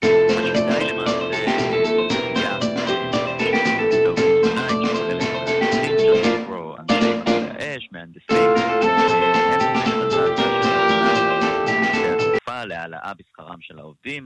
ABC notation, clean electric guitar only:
X:1
M:4/4
L:1/16
Q:"Swing 16ths" 1/4=116
K:F
V:1 name="Clean electric guitar"
A2 c c d2 c2 d c A G2 A A c | B2 c c d2 c2 d c A G2 A A z | A2 c c d2 c2 A c A G2 A A c | [FBd] z4 [FBd] [FBd] z [FBd] z6 z |
A2 B A A2 c c A2 G G A2 A G | B2 c B B2 c c A2 G G A2 A G |]